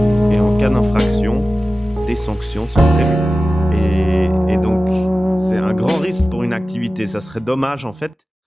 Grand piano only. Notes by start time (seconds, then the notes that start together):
Already playing: D3 G#3 A#3 B3 F4
0.97 A#4
1.96 G#4
2.76 D#2 D#3 F#3 C#4 F4